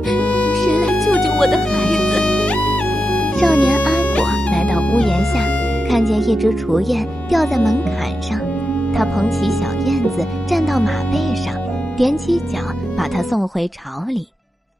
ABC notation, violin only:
X:1
M:3/4
L:1/8
Q:1/4=109
K:Ebm
V:1 name="Violin"
c3 a g2 | e3 c' a2 | d3 b a2 | f4 z2 |
G6 | A6 | G6 | A2 B c d c |]